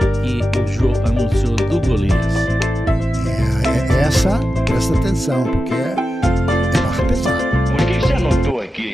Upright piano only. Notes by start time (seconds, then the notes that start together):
0.00 A#4
2.10 D5
2.36 D5
2.87 E5
3.65 E5
3.90 D5
4.14 C5
5.98 G5
6.22 F5
6.48 D5
6.98 C5
7.25 D5
8.03 C5